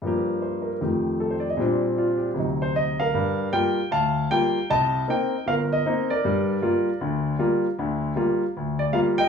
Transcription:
grand piano
0.02 G2 F3 A#3
0.07 G4
0.42 C5
0.62 A#4
0.81 F2 D#3 A3 G4
1.20 A4
1.30 C5
1.40 D5
1.50 D#5
1.57 A#2 G3 C4
1.62 D4
1.98 F4
2.18 G4
2.34 D2 C3 F#3
2.39 D#4
2.62 C5
2.76 D#5
3.00 A#4 F5
3.14 G2
3.53 G3 A#3 F4 G5
3.91 D2 F5 A5
4.31 G3 A#3 F4 G5
4.70 C2 D#5 A5
5.08 A#3 C4 D#4 G5
5.47 G1 A#4 F5
5.73 D#5
5.86 A#3 C4 D#4
6.10 A#4 D5
6.25 G2 G3
6.62 G3 A#3 F4
7.01 D2 D3
7.39 G3 A#3 F4
7.79 D2 D3
8.16 G3 A#3 F4
8.57 D2
8.79 D5
8.93 G3 A#3 F4 F5
9.18 D#5 G5

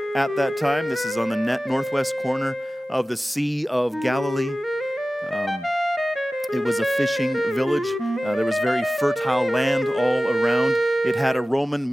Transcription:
clarinet
Already playing: G#4
0.27 G4
0.46 G#4
0.61 A#4
0.95 B4
1.12 C5
1.30 D5
1.67 C5
3.90 D#4
4.11 G4
4.48 G#4
4.64 A#4
4.81 C5
4.97 D5
5.31 D#5
5.47 G5
5.64 F5
5.97 D#5
6.15 C#5
6.32 C5
6.49 G#4
6.65 A#4
6.82 C#5
7.17 C5
7.34 A#4
7.52 G#4
7.66 F4
7.84 G4
7.99 A#3
8.18 C5
8.34 D5
8.51 D#5
8.66 F5
8.82 D#5
8.98 D5
9.16 A#4
9.30 C5
9.49 A#4
9.65 C5
9.82 G#4
9.98 A#4

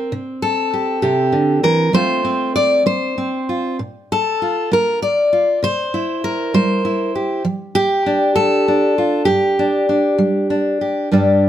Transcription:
steel-string acoustic guitar
Already playing: C4 A#4
0.12 C3
0.42 A4
0.74 G4
1.02 C3 G4
1.32 D3
1.63 E3 A#4
1.93 F3 A3 C4 F4 C5
2.25 C4
2.56 D5
2.86 A3 C5
3.18 C4
3.49 F4
3.79 A#2
4.12 A4
4.42 F4
4.72 A#3 A#4
5.02 D5
5.33 F4
5.63 C3 C5
5.94 E4
6.24 A#4
6.54 G3 C5
6.85 E4
7.15 G4
7.45 F3
7.75 G4
8.06 D4
8.36 A3 A4
8.68 D4
8.98 F4
9.25 G2 G4
9.59 D4
9.89 D4
10.18 G3
10.50 D4
10.81 G4
11.12 G2 G3 D4 G4

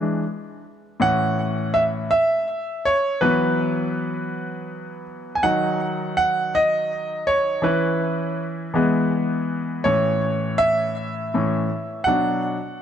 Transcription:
grand piano
Already playing: E3 G#3 D4 B4
1.00 A2 E3 C#4 F#5
1.74 E5
2.11 E5
2.85 C#5
3.21 E3 F#3 B3 B4
5.35 G#5
5.43 D#3 F#3 D#4 F#5
6.17 F#5
6.55 D#5
7.27 C#5
7.62 E3 C#4 E4 B4
8.74 E3 G#3 B3
9.84 A2 E3 C#4 C#5
10.58 E5
11.34 A2 E3 C#4
12.04 B2 F#3 D4 F#5

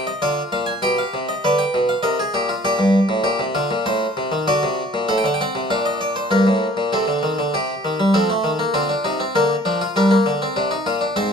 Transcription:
harpsichord
Already playing: C3 G4
0.07 D#5
0.22 D3 F4 D5
0.52 A#2 F5
0.66 G#5
0.82 B2 G4 G5
0.98 F5
1.14 C3
1.29 D#5
1.44 D3 B4 D5
1.59 G5
1.74 B2
1.89 F5
2.03 C3 A#4 D#5
2.20 G#4
2.34 A#2 G4
2.49 F4
2.65 A#2 G4 D5
2.79 G2
3.09 A2
3.24 A#2 G4
3.39 C3
3.55 D3 F4
3.71 A#2
3.86 A2 C5
4.17 C3
4.32 D#3
4.48 D3 F#4 D5
4.63 C3
4.94 A#2
5.09 A2 A4 F#5
5.18 G5
5.24 D3 F#5
5.34 G5
5.41 C4 F#5
5.55 C3
5.70 A#2 D4 F5
5.86 D#5
6.01 D5
6.16 C5
6.31 G2 A#3 A#4
6.47 A2
6.77 A#2
6.93 C3 C4 A4
7.08 D3
7.23 D#3
7.39 D3
7.54 C3 G4
7.85 D#3
8.00 G3
8.14 F3 C4 A4
8.30 A3
8.44 D#3
8.59 A#3
8.74 D3 C4 F4
8.89 D4
9.04 C3 D#4
9.20 C4
9.35 D3 A#3 A#4
9.65 F3 D4
9.81 F4
9.96 G3 D4 A#4
10.11 A#3
10.26 D3
10.42 C4
10.56 C3 D4
10.71 D#4
10.86 A#2 F4
11.01 D4
11.16 G#2 C4 C5

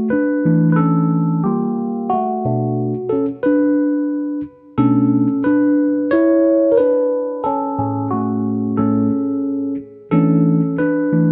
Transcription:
tine electric piano
0.10 D4 B4
0.45 E3 A3 D4
0.72 A4 B4
0.79 C#4
1.44 G3 A#3 F4 G4
2.10 A3 F#4
2.45 B2 A3 D4
3.09 C#4 A4
3.43 D4 B4
4.78 B2 A3 C#4 D4 A4
5.44 D4 B4
6.11 E4 C#5
6.72 A#4
6.77 D4 B4
7.44 C#4 A4
7.78 A2 C#4 G#4
8.11 A3 F#4
8.77 A2 A3 C#4 A4
10.11 E3 A3 C#4 D4 A4
10.78 D4 B4
11.12 E3 A3 D4

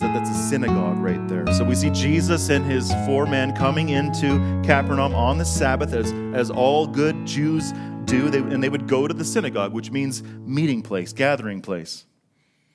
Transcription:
nylon-string guitar
0.00 A2 G#4
0.35 A3
0.68 F#3 F#4
1.08 A3
1.47 F#2 D#5
1.85 A4
2.20 F#3
2.55 A4
2.90 G#2 F#5
3.26 G#4
3.59 E3 E5
3.95 G#4
4.30 F#2 C#5
4.69 A3 C#4 B4
5.10 E2
5.55 G#3 E4
6.04 A2 A4
6.53 C#4
7.06 E3
7.59 C#4
8.07 A2 C#4 E4 A4 C#5

